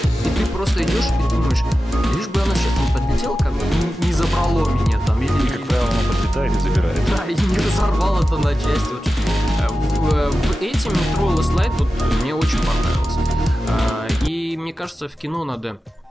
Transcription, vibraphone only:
0, 0, Header, 1, 2, 480
1, 0, Start_track
1, 0, Key_signature, -5, "minor"
1, 0, Tempo, 419580
1, 43, Time_signature, 4, 2, 24, 8
1, 16339, End_track
2, 0, Start_track
2, 0, Title_t, "Vibraphone"
2, 0, Program_c, 0, 11
2, 1131, Note_on_c, 0, 80, 92
2, 1277, Note_off_c, 0, 80, 0
2, 1370, Note_on_c, 0, 85, 89
2, 1700, Note_off_c, 0, 85, 0
2, 1720, Note_on_c, 0, 82, 93
2, 1880, Note_off_c, 0, 82, 0
2, 2202, Note_on_c, 0, 87, 93
2, 2306, Note_off_c, 0, 87, 0
2, 2328, Note_on_c, 0, 85, 94
2, 2475, Note_off_c, 0, 85, 0
2, 2919, Note_on_c, 0, 82, 89
2, 3004, Note_off_c, 0, 82, 0
2, 3049, Note_on_c, 0, 82, 80
2, 3122, Note_off_c, 0, 82, 0
2, 3156, Note_on_c, 0, 80, 90
2, 3529, Note_off_c, 0, 80, 0
2, 3640, Note_on_c, 0, 80, 86
2, 3724, Note_off_c, 0, 80, 0
2, 3771, Note_on_c, 0, 80, 76
2, 3842, Note_off_c, 0, 80, 0
2, 4969, Note_on_c, 0, 80, 91
2, 5116, Note_off_c, 0, 80, 0
2, 5211, Note_on_c, 0, 85, 88
2, 5540, Note_off_c, 0, 85, 0
2, 5561, Note_on_c, 0, 82, 85
2, 5721, Note_off_c, 0, 82, 0
2, 6039, Note_on_c, 0, 87, 91
2, 6144, Note_off_c, 0, 87, 0
2, 6522, Note_on_c, 0, 87, 89
2, 6605, Note_off_c, 0, 87, 0
2, 6655, Note_on_c, 0, 87, 78
2, 6724, Note_off_c, 0, 87, 0
2, 6894, Note_on_c, 0, 87, 89
2, 7107, Note_off_c, 0, 87, 0
2, 7133, Note_on_c, 0, 82, 90
2, 7775, Note_off_c, 0, 82, 0
2, 8811, Note_on_c, 0, 80, 91
2, 8957, Note_off_c, 0, 80, 0
2, 9053, Note_on_c, 0, 85, 90
2, 9381, Note_off_c, 0, 85, 0
2, 9402, Note_on_c, 0, 82, 90
2, 9561, Note_off_c, 0, 82, 0
2, 9883, Note_on_c, 0, 87, 86
2, 9986, Note_off_c, 0, 87, 0
2, 10011, Note_on_c, 0, 85, 93
2, 10157, Note_off_c, 0, 85, 0
2, 10601, Note_on_c, 0, 82, 89
2, 10685, Note_off_c, 0, 82, 0
2, 10731, Note_on_c, 0, 82, 77
2, 10802, Note_off_c, 0, 82, 0
2, 10841, Note_on_c, 0, 80, 89
2, 11211, Note_off_c, 0, 80, 0
2, 11322, Note_on_c, 0, 80, 86
2, 11405, Note_off_c, 0, 80, 0
2, 11451, Note_on_c, 0, 80, 79
2, 11522, Note_off_c, 0, 80, 0
2, 12650, Note_on_c, 0, 80, 92
2, 12797, Note_off_c, 0, 80, 0
2, 12892, Note_on_c, 0, 85, 93
2, 13221, Note_off_c, 0, 85, 0
2, 13243, Note_on_c, 0, 82, 93
2, 13402, Note_off_c, 0, 82, 0
2, 13720, Note_on_c, 0, 87, 90
2, 13825, Note_off_c, 0, 87, 0
2, 14201, Note_on_c, 0, 87, 89
2, 14285, Note_off_c, 0, 87, 0
2, 14331, Note_on_c, 0, 87, 78
2, 14402, Note_off_c, 0, 87, 0
2, 14570, Note_on_c, 0, 87, 90
2, 14785, Note_off_c, 0, 87, 0
2, 14811, Note_on_c, 0, 82, 88
2, 15454, Note_off_c, 0, 82, 0
2, 16339, End_track
0, 0, End_of_file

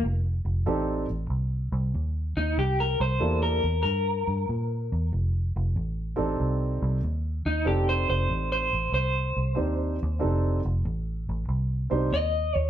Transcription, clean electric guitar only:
0, 0, Header, 1, 2, 480
1, 0, Start_track
1, 0, Tempo, 636267
1, 26, Time_signature, 4, 2, 24, 8
1, 9574, End_track
2, 0, Start_track
2, 0, Title_t, "Clean electric guitar"
2, 0, Program_c, 0, 27
2, 1787, Note_on_c, 0, 63, 94
2, 1938, Note_off_c, 0, 63, 0
2, 1953, Note_on_c, 0, 67, 85
2, 2101, Note_off_c, 0, 67, 0
2, 2114, Note_on_c, 0, 70, 77
2, 2261, Note_off_c, 0, 70, 0
2, 2273, Note_on_c, 0, 72, 78
2, 2575, Note_off_c, 0, 72, 0
2, 2585, Note_on_c, 0, 70, 79
2, 2878, Note_off_c, 0, 70, 0
2, 2887, Note_on_c, 0, 70, 86
2, 3822, Note_off_c, 0, 70, 0
2, 5629, Note_on_c, 0, 63, 94
2, 5779, Note_off_c, 0, 63, 0
2, 5787, Note_on_c, 0, 67, 77
2, 5938, Note_off_c, 0, 67, 0
2, 5952, Note_on_c, 0, 72, 90
2, 6099, Note_off_c, 0, 72, 0
2, 6108, Note_on_c, 0, 72, 80
2, 6414, Note_off_c, 0, 72, 0
2, 6429, Note_on_c, 0, 72, 94
2, 6735, Note_off_c, 0, 72, 0
2, 6745, Note_on_c, 0, 72, 90
2, 8155, Note_off_c, 0, 72, 0
2, 9156, Note_on_c, 0, 75, 107
2, 9473, Note_off_c, 0, 75, 0
2, 9473, Note_on_c, 0, 73, 107
2, 9574, Note_off_c, 0, 73, 0
2, 9574, End_track
0, 0, End_of_file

